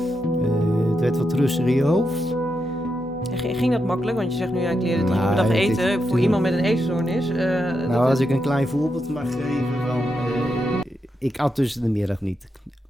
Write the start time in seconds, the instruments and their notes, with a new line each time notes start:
Already playing: handpan B3
0.23 handpan E3 B3
0.44 handpan G#4
0.61 handpan E3 B3
0.98 handpan G#4
1.36 handpan B3
1.56 handpan B4
1.72 handpan B3
1.94 handpan B4
2.11 handpan B3
2.31 handpan B4
2.85 handpan B3
3.22 handpan B2 B3
3.44 handpan F#4
3.59 handpan B2 B3
3.98 handpan F#4
4.35 handpan B3
4.55 handpan B4
4.71 handpan F#3 B3
4.93 handpan B4
5.10 handpan B3
5.31 handpan B4
5.85 handpan B3
6.22 handpan E3 B3
6.44 handpan G#4
6.59 handpan E3 B3
6.98 handpan G#4
7.36 handpan B3
7.56 handpan B4
7.72 handpan B3
7.94 handpan B4
8.11 handpan B3
8.31 handpan B4
8.86 handpan B3
9.22 handpan B2 B3, string section D3 B3 F#4
9.44 handpan F#4
9.60 handpan B2 B3
9.98 handpan F#4
10.36 handpan B3
10.57 handpan B4
10.73 handpan F#3 B3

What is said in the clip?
Uh, het werd wat rustiger in je hoofd. En ging dat makkelijk? Want je zegt nu, ja, ik leerde drie keer per dag eten. Voor iemand met een eetstoornis. Uh, nou, als ik een klein voorbeeld mag geven. Van, uh, ik at tussen de middag niet.